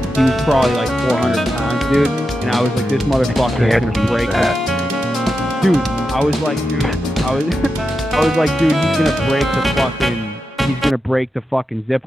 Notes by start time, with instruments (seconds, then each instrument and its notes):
Already playing: fretless electric bass F#1, grand piano B2 E3 A3 C#4
0.03 ride, high conga
0.15 fretless electric bass F#1, tenor saxophone A3, ride
0.27 ride
0.39 kick, hi-hat pedal
0.50 fretless electric bass F#1, grand piano B2 E3 A3 C#4, tenor saxophone B3, ride
0.62 snare, ride
0.75 ride
0.86 fretless electric bass C#2, tenor saxophone C#4, hi-hat pedal, low conga
0.98 snare, ride
1.09 grand piano B2 E3 A3 B3, ride, high conga
1.13 tenor saxophone E4
1.22 fretless electric bass F#2, ride
1.33 tenor saxophone D#4, snare, hi-hat pedal
1.46 kick, snare, ride, high conga
1.51 tenor saxophone D#4
1.56 fretless electric bass C#2, grand piano B2 E3 A3 D#4, tenor saxophone C#4, ride
1.70 ride
1.80 grand piano A#2 D#3 G#3 C#4, muted fretless electric bass stroke, kick, hi-hat pedal, low conga
1.94 fretless electric bass D#2, ride, high conga
2.05 fretless electric bass D#3, tenor saxophone A#3, ride
2.16 grand piano A#2 D#3 G#3 C#4, ride
2.29 kick, hi-hat pedal
2.41 fretless electric bass G#2, ride
2.53 snare, ride
2.63 grand piano A#2 D#3 G#3 A#3, ride
2.76 fretless electric bass G#2, hi-hat pedal, high conga, low conga
2.89 ride
3.00 kick, ride, high conga, low conga
3.12 fretless electric bass A#1, kick, snare, ride
3.23 grand piano A#2 D#3 G#3 C#4 D#5, hi-hat pedal
3.36 fretless electric bass C#2, kick, snare, ride, high conga
3.47 fretless electric bass C2, grand piano F5, snare
3.71 fretless electric bass A#1, grand piano G#5, hi-hat pedal, mid tom, low conga
3.83 grand piano A#2 D#3 G#3 A#3, floor tom
3.95 fretless electric bass A#1, tenor saxophone C#4, kick, ride
4.07 ride
4.19 kick, snare, hi-hat pedal
4.31 fretless electric bass A#1, grand piano A#2 D#3 G#3 C#4, tenor saxophone F4, snare, ride
4.43 snare, ride
4.55 ride
4.66 fretless electric bass F2, tenor saxophone C#4, hi-hat pedal, low conga
4.79 ride
4.90 grand piano A#2 D#3 G#3 C#4, tenor saxophone C#4, ride, high conga
5.02 fretless electric bass A#2, ride
5.14 tenor saxophone C4, snare, hi-hat pedal
5.26 kick, snare, ride, high conga
5.38 fretless electric bass A#1, grand piano A#2 D#3 G#3 C#4, ride
5.50 ride
5.62 tenor saxophone A#3, muted fretless electric bass stroke, hi-hat pedal, low conga
5.74 fretless electric bass A#1, tenor saxophone C4, ride, high conga
5.85 fretless electric bass A#2, kick, ride
5.97 grand piano A#2 D#3 G#3 C#4, ride
6.09 kick, hi-hat pedal
6.21 fretless electric bass D#2, ride
6.33 snare, ride
6.45 grand piano A#2 D#3 G#3 D#4, ride
6.56 fretless electric bass D#2, hi-hat pedal, low conga
6.70 ride
6.80 kick, ride, high conga
6.93 fretless electric bass F2, kick, ride
7.03 grand piano A#2 D#3 G#3 C#4, hi-hat pedal
7.16 fretless electric bass G#1, kick, snare, ride
7.28 ride
7.40 ride
7.50 fretless electric bass F#1, grand piano B2 E3 A3 C#4, kick, hi-hat pedal, low conga
7.64 ride, high conga
7.75 fretless electric bass F#1, tenor saxophone A3, ride
7.88 snare, ride
7.99 kick, snare, hi-hat pedal
8.11 fretless electric bass F#1, grand piano B2 E3 A3 B3, tenor saxophone B3, snare, ride
8.22 snare, ride
8.34 ride
8.46 fretless electric bass C#2, tenor saxophone C#4, hi-hat pedal, low conga
8.59 ride
8.70 grand piano B2 E3 A3 C#4, tenor saxophone E4, ride, high conga
8.82 fretless electric bass F#2, ride
8.93 tenor saxophone D#4, hi-hat pedal
9.06 kick, snare, ride, high conga
9.17 fretless electric bass A1, grand piano B2 E3 A3 B3, tenor saxophone C#4, ride
9.30 ride
9.41 grand piano A#2 D#3 G#3 C#4, tenor saxophone C4, muted fretless electric bass stroke, kick, hi-hat pedal, low conga
9.53 fretless electric bass A#1, ride, high conga
9.64 fretless electric bass A#1, grand piano F3 G#3 A#3, tenor saxophone C#4, kick, snare, low conga
9.77 fretless electric bass A#1, grand piano F3 G#3 A#3, tenor saxophone C#4, kick, snare, low conga
10.00 fretless electric bass A#1, grand piano F3 G#3 A#3, tenor saxophone C#4, kick, snare, low conga
10.59 fretless electric bass A#1, grand piano F3 G#3 A#3, tenor saxophone C#4, kick, snare, low conga
10.82 fretless electric bass A#1, grand piano F3 G#3 A#3, tenor saxophone C#4, kick, snare, low conga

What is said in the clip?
He was probably like 400 pounds, dude. And I was like, this motherfucker is gonna teach break. Dude, I was like, dude, I was, I was like, dude, he's gonna break the fucking, he's gonna break the fucking zip